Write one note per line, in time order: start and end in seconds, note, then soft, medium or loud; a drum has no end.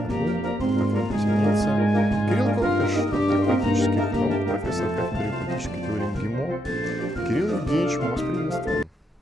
0.08 0.51 F2 medium
0.08 0.40 A#3 medium
0.08 0.56 G4 medium
0.08 0.41 A#5 medium
0.08 concert bass drum medium
0.08 snare medium
0.26 0.32 A#3 medium
0.26 0.32 D4 medium
0.26 0.32 F4 medium
0.26 0.32 A#4 medium
0.26 snare medium
0.42 0.48 F3 medium
0.42 0.58 A#3 medium
0.42 0.49 A#3 medium
0.42 0.49 D4 medium
0.42 0.49 F4 medium
0.42 0.49 A#4 medium
0.42 0.59 A#5 medium
0.42 snare soft
0.59 1.01 G#2 medium
0.59 0.95 C4 medium
0.59 1.10 F4 medium
0.59 0.96 C6 medium
0.59 concert bass drum medium
0.59 snare medium
0.76 0.82 A#3 medium
0.76 0.82 D4 medium
0.76 0.82 F4 medium
0.76 0.82 A#4 medium
0.92 0.99 A#3 medium
0.92 1.09 A#3 medium
0.92 1.00 A#3 medium
0.92 0.98 D4 medium
0.92 0.99 D4 medium
0.92 0.99 F4 medium
0.92 1.00 A#4 medium
0.92 1.13 A#5 medium
1.09 1.51 G#2 medium
1.09 2.57 G#3 loud
1.09 1.57 G#4 medium
1.09 2.61 G#5 medium
1.09 concert bass drum medium
1.09 snare medium
1.25 1.32 A#3 medium
1.25 1.32 D4 medium
1.25 1.32 F4 medium
1.25 1.33 A#4 medium
1.42 1.49 A#3 medium
1.42 1.49 D4 medium
1.42 1.49 F4 medium
1.42 1.50 A#4 medium
1.59 2.02 G#2 medium
1.59 1.77 F4 medium
1.59 concert bass drum medium
1.59 snare medium
1.77 1.83 A#3 medium
1.77 1.83 D4 medium
1.77 1.86 D4 medium
1.77 1.83 F4 medium
1.77 1.83 A#4 medium
1.93 2.00 A#3 medium
1.93 1.99 D4 medium
1.93 2.00 D4 medium
1.93 2.03 D#4 medium
1.93 1.99 F4 medium
1.93 2.01 A#4 medium
1.93 snare soft
2.11 2.53 G#2 medium
2.11 2.27 F4 medium
2.11 concert bass drum medium
2.11 snare medium
2.26 2.33 A#3 medium
2.26 2.33 D4 medium
2.26 2.32 F4 medium
2.26 2.43 G#4 medium
2.26 2.35 A#4 medium
2.26 snare soft
2.44 2.50 A#3 medium
2.44 2.50 D4 medium
2.44 2.50 F4 medium
2.44 2.61 F4 medium
2.44 2.51 A#4 medium
2.44 snare soft
2.61 3.03 G2 medium
2.61 2.97 F4 loud
2.61 3.09 A#4 medium
2.61 2.95 F6 loud
2.61 concert bass drum medium
2.61 snare medium
2.61 crash soft
2.77 2.84 A#3 medium
2.77 2.84 D#4 medium
2.77 2.84 G4 medium
2.77 2.86 A#4 medium
2.94 3.01 A#3 medium
2.94 3.02 A#3 medium
2.94 3.00 D#4 medium
2.94 3.14 D#4 loud
2.94 3.02 D#4 medium
2.94 3.01 G4 medium
2.94 3.01 A#4 medium
2.94 3.13 D#6 medium
3.11 3.54 G2 medium
3.11 3.46 D4 loud
3.11 3.59 G4 medium
3.11 3.44 D6 medium
3.11 concert bass drum medium
3.11 snare medium
3.28 3.34 A#3 medium
3.28 3.34 D#4 medium
3.28 3.35 G4 medium
3.28 3.35 A#4 medium
3.42 3.51 A#3 medium
3.42 3.52 A#3 medium
3.42 3.61 C4 medium
3.42 3.51 D#4 medium
3.42 3.52 D#4 medium
3.42 3.51 G4 medium
3.42 3.60 C6 medium
3.47 3.53 A#4 medium
3.60 4.05 G2 medium
3.60 3.98 A#3 loud
3.60 4.09 D#4 medium
3.60 3.98 A#5 medium
3.60 concert bass drum medium
3.60 snare medium
3.78 3.85 A#3 medium
3.78 3.85 D#4 medium
3.78 3.84 G4 medium
3.78 3.87 A#4 medium
3.95 4.11 A3 loud
3.95 4.01 A#3 medium
3.95 4.02 A#3 medium
3.95 4.01 D#4 medium
3.95 4.02 D#4 medium
3.95 4.01 G4 medium
3.95 4.03 A#4 medium
3.95 4.14 A5 medium
3.95 snare medium
4.12 4.52 G2 medium
4.12 4.28 A#3 loud
4.12 4.60 G4 medium
4.12 4.29 A#5 medium
4.12 concert bass drum medium
4.12 snare medium
4.29 4.45 A3 medium
4.29 4.35 A#3 medium
4.29 4.35 D#4 medium
4.29 4.35 G4 medium
4.29 4.36 A#4 medium
4.29 4.35 A5 medium
4.29 snare medium
4.46 4.53 G3 medium
4.46 4.52 A#3 medium
4.46 4.53 A#3 medium
4.46 4.52 D#4 medium
4.46 4.53 D#4 medium
4.46 4.52 G4 medium
4.46 4.52 A#4 medium
4.46 4.53 G5 medium
4.46 snare medium
4.62 5.06 F2 medium
4.62 6.10 A3 medium
4.62 5.08 A4 medium
4.62 6.10 A5 medium
4.62 concert bass drum medium
4.62 snare medium
4.78 4.85 F3 medium
4.78 4.85 C4 medium
4.78 4.85 F4 medium
4.78 4.85 C5 medium
4.95 5.03 F3 medium
4.95 5.04 F3 medium
4.95 5.03 C4 medium
4.95 5.04 C4 medium
4.95 5.03 F4 medium
4.95 5.01 C5 medium
5.14 5.56 C2 medium
5.14 5.45 F5 medium
5.14 concert bass drum medium
5.14 snare medium
5.31 5.37 F3 medium
5.31 5.37 C4 medium
5.31 5.37 F4 medium
5.31 5.37 C5 medium
5.46 5.53 F3 medium
5.46 5.53 C4 medium
5.46 5.52 F4 medium
5.46 5.54 C5 medium
5.46 5.55 D#5 medium
5.64 6.06 F2 medium
5.64 5.96 D5 medium
5.64 concert bass drum medium
5.64 snare medium
5.80 5.86 F3 medium
5.80 5.87 C4 medium
5.80 5.86 F4 medium
5.80 5.88 C5 soft
5.98 6.04 F3 soft
5.98 6.04 F3 medium
5.98 6.04 C4 medium
5.98 6.04 C4 soft
5.98 6.04 F4 soft
5.98 6.04 C5 medium
5.98 6.06 C5 medium
6.15 6.57 C2 medium
6.15 6.46 A#4 medium
6.15 concert bass drum medium
6.15 snare medium
6.31 6.37 F3 medium
6.31 6.37 C4 medium
6.31 6.37 F4 medium
6.31 6.38 C5 soft
6.47 6.53 F3 soft
6.47 6.54 F3 medium
6.47 6.53 C4 soft
6.47 6.54 C4 medium
6.47 6.54 F4 soft
6.47 6.56 A4 medium
6.47 6.54 C5 soft
6.64 7.08 A#1 medium
6.64 7.01 A4 loud
6.64 7.12 C5 medium
6.64 6.96 A6 medium
6.64 concert bass drum medium
6.64 snare medium
6.64 crash soft
6.82 6.88 F3 medium
6.82 6.88 A#3 medium
6.82 6.88 F4 medium
6.82 6.89 D5 medium
6.98 7.05 F3 medium
6.98 7.07 F3 medium
6.98 7.04 A#3 medium
6.98 7.06 D4 medium
6.98 7.04 F4 soft
6.98 7.16 G4 medium
6.98 7.05 D5 medium
6.98 7.04 G6 medium
7.16 7.58 F2 medium
7.16 7.52 F4 medium
7.16 7.51 A#4 medium
7.16 7.50 F6 medium
7.16 concert bass drum medium
7.16 snare medium
7.32 7.38 F3 medium
7.32 7.38 A#3 medium
7.32 7.38 F4 medium
7.32 7.39 D5 medium
7.48 7.55 F3 medium
7.48 7.56 F3 medium
7.48 7.56 A#3 medium
7.48 7.56 D4 medium
7.48 7.66 D#4 medium
7.48 7.56 F4 medium
7.48 7.56 D5 medium
7.48 7.66 D#6 medium
7.66 8.08 C2 medium
7.66 7.98 D4 loud
7.66 8.13 A4 medium
7.66 8.00 D6 medium
7.66 concert bass drum medium
7.66 snare medium
7.83 7.89 F3 medium
7.83 7.89 A3 medium
7.83 7.89 F4 medium
7.83 7.89 F5 medium
7.99 8.05 F3 medium
7.99 8.06 A3 medium
7.99 8.07 C4 medium
7.99 8.06 F4 medium
7.99 8.07 F5 medium
7.99 8.17 C6 medium
7.99 snare soft
8.16 8.59 C2 medium
8.16 8.48 D#4 medium
8.16 8.64 G4 medium
8.16 8.50 D#6 medium
8.16 concert bass drum medium
8.16 snare medium
8.33 8.39 F3 medium
8.33 8.40 A3 medium
8.33 8.40 F4 medium
8.33 8.41 F5 medium
8.33 snare soft
8.49 8.55 F3 medium
8.49 8.55 A3 medium
8.49 8.56 A3 medium
8.49 8.56 F4 medium
8.49 8.58 F4 medium
8.49 8.58 F5 medium
8.49 8.56 F6 medium
8.49 snare soft
8.65 8.83 D2 medium
8.65 8.83 F4 medium
8.65 8.83 A4 loud
8.65 8.83 A6 medium
8.65 concert bass drum medium
8.65 snare medium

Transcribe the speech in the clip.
Ну, а к нам присоединяется Кирилл Коктыш, доктор политических наук, профессор кафедры политической теории МГИМО. Кирилл Евгеньевич, мы вас приветствуем.